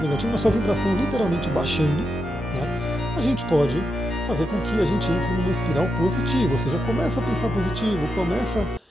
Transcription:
<<
  \new Staff \with { instrumentName = "Pipe organ" } { \time 4/4 \key bes \major \tempo 4 = 110 \tuplet 3/2 { g''8 d''8 g'8 d''8 bes''8 d''8 g''8 ees''8 g'8 ees''8 a''8 ees''8 } | \tuplet 3/2 { f''8 d''8 f'8 d''8 bes''8 d''8 f''8 d''8 f'8 d''8 bes''8 d''8 } | \key bes \minor \tuplet 3/2 { des''8 f'8 bes''8 f'8 bes''8 f'8 des''8 f'8 bes''8 f'8 bes''8 f'8 } | \tuplet 3/2 { ees''8 ges'8 c'''8 ges'8 c'''8 ges'8 ees''8 ges'8 c'''8 ges'8 c'''8 ges'8 } | }
  \new Staff \with { instrumentName = "Pipe organ" } { \clef bass \time 4/4 \key bes \major << { g,8 d8 d'8 r8 f,8 c8 ees'8 r8 | bes,8 f8 d'8 r8 bes,8 f8 d'8 r8 | \key bes \minor bes,4 des'8 r8 f8 r8 des'8 r8 | bes,4 ees'8 r8 bes,8 ees'8 bes8 r8 | } \\ { g,,2 f,,2 | bes,,2 bes,,2 | bes,,1 | bes,,2 bes,,2 | } >> }
>>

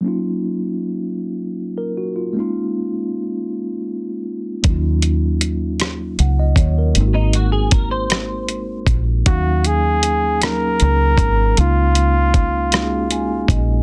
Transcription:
<<
  \new Staff \with { instrumentName = "Clean electric guitar" } { \time 6/8 \key ees \dorian \tempo 4. = 52 r2. | r2. | r2. | r16 ees'16 ges'16 aes'16 bes'16 c''4. r16 |
r2. | r2. | }
  \new Staff \with { instrumentName = "Flugelhorn" } { \time 6/8 \key ees \dorian r2. | r2. | r2. | r2. |
ges'8 aes'4 bes'4. | f'2~ f'8 r8 | }
  \new Staff \with { instrumentName = "Tine electric piano" } { \time 6/8 \key ees \dorian << { r2 r16 bes'16 ges'16 f'16~ | f'16 r2 r8. | r2 ges''16 ees''16 des''16 bes'16~ | bes'16 r2 r8. |
r2. | r2 aes''8 ees''8 | } \\ { <ges bes des' ees' f'>2. | <aes bes des' ees' f'>2. | <ges bes des' ees' f'>2. | <aes bes c' ees' f' ges'>2. |
<f ges bes des' ees' f''>4 r8 <ges bes des' ees' aes'>4 r8 | <aes bes des' ees' f'>4 r8 <aes bes des' ees' ges' aes'>4 r8 | } >> }
  \new Staff \with { instrumentName = "Fingered electric bass" } { \clef bass \time 6/8 \key ees \dorian r2. | r2. | ees,2 des,8 ees,8 | aes,,2~ aes,,8 bes,,8 |
ees,2 des,8 aes,,8 | des,2~ des,8 bes,,8 | }
  \new DrumStaff \with { instrumentName = "Drums" } \drummode { \time 6/8 r4. r4. | r4. r4. | <hh bd>8 hh8 hh8 <hh ss>8 hh8 <hh bd>8 | hh8 hh8 <hh bd>8 <hh ss>8 hh8 <hh bd>8 |
<hh bd>8 hh8 hh8 <hh ss>8 hh8 <hh bd>8 | hh8 hh8 <hh bd>8 <hh ss>8 hh8 <hh bd>8 | }
>>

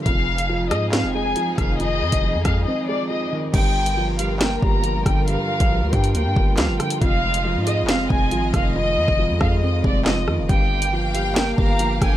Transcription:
<<
  \new Staff \with { instrumentName = "Violin section" } { \time 4/4 \key g \phrygian \tempo 4 = 138 r1 | r1 | r1 | r1 |
r1 | r1 | r4 g''4. f''4 aes''8 | }
  \new Staff \with { instrumentName = "Violin section" } { \time 4/4 \key g \phrygian f''4. ees''8 f''8 aes''4 f''8 | ees''4. f''8 ees''8 d''8 ees''8 r8 | g''4. f''8 g''8 bes''4 g''8 | f''4. g''8 g''4 f''8 g''8 |
f''4. ees''8 f''8 aes''4 f''8 | ees''4. f''8 ees''8 d''8 ees''8 r8 | g''4. f''8 g''8 bes''4 g''8 | }
  \new Staff \with { instrumentName = "String section" } { \time 4/4 \key g \phrygian << { <f aes'>1~ | <f aes'>1 | <g bes'>1~ | <g bes'>1 |
<aes ees''>1~ | <aes ees''>1 | <bes f''>1 | } \\ { ees'1~ | ees'1 | f'1~ | f'1~ |
f'1~ | f'1 | g'1 | } >> }
  \new Staff \with { instrumentName = "Felt piano" } { \clef bass \time 4/4 \key g \phrygian f,4 f8 aes8 c'8 aes8 f8 ees8 | f,4 f8 aes8 c'8 aes8 f8 ees8 | g,4 f8 g8 bes8 g8 f8 d8 | g,4 f8 g8 bes8 g8 f8 d8 |
f,4 f8 aes8 c'8 aes8 f8 ees8 | f,4 f8 aes8 c'8 aes8 f8 ees8 | g,4 f8 g8 bes8 g8 f8 d8 | }
  \new Staff \with { instrumentName = "808-style bass" } { \clef bass \time 4/4 \key g \phrygian f,,4. aes,8. f,,8. r8 f,,8~ | f,,8 f,16 f,,8 f,16 f,8 r2 | g,,2~ g,,8 g,,4 g,,8~ | g,,16 r8 bes,,8 d,16 g,8 d,16 g,16 g,,8 d,16 g,,16 r8 |
f,,4~ f,,16 aes,8~ aes,32 f,,8~ f,,32 f,,8 aes,,8 f,,8~ | f,,8 f,16 f,,8 f,16 f,4 f,,4 f,16 f,,16 | g,,2~ g,,8 g,,4 g,,8 | }
  \new DrumStaff \with { instrumentName = "Drums" } \drummode { \time 4/4 <hh bd>8. hh16 r8 <hh ss>8 <hc hh sn>4 hh8 <hh bd ss>8 | hh8. <hh bd>16 r8 <hh bd ss>8 r4 r4 | <cymc hh bd>8. hh16 r8 hh8 <hc hh sn>8 bd8 hh8 <hh bd ss>8 | hh8. <hh bd>16 r8 <hh bd>16 hh16 hh8 bd8 <hc hh sn>8 <hh ss>16 hh16 |
<hh bd>8. hh16 r8 hh8 <hc hh sn>8 bd8 hh8 <hh bd ss>8 | r8. bd16 r8 <bd ss>8 r8 bd8 <hc sn>8 ss8 | <hh bd>8. hh16 r8 hh8 <hc hh sn>8 bd8 hh8 <hh bd ss>8 | }
>>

